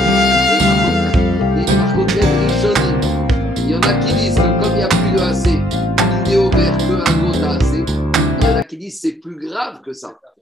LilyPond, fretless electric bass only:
\new Staff \with { instrumentName = "Fretless electric bass" } { \clef bass \time 4/4 \key f \major \tempo 4 = 111 c,4 d,8 e,8 f,8 c,8 d,16 r16 a,,8 | bes,,4 c,8 d,8 a,,8 bes,,4 g,,8 | a,,4 bes,,8 c,8 g,,8 a,,4 bes,,8 | c,4 d,8 e,8 c,8 d,4 c,8 | }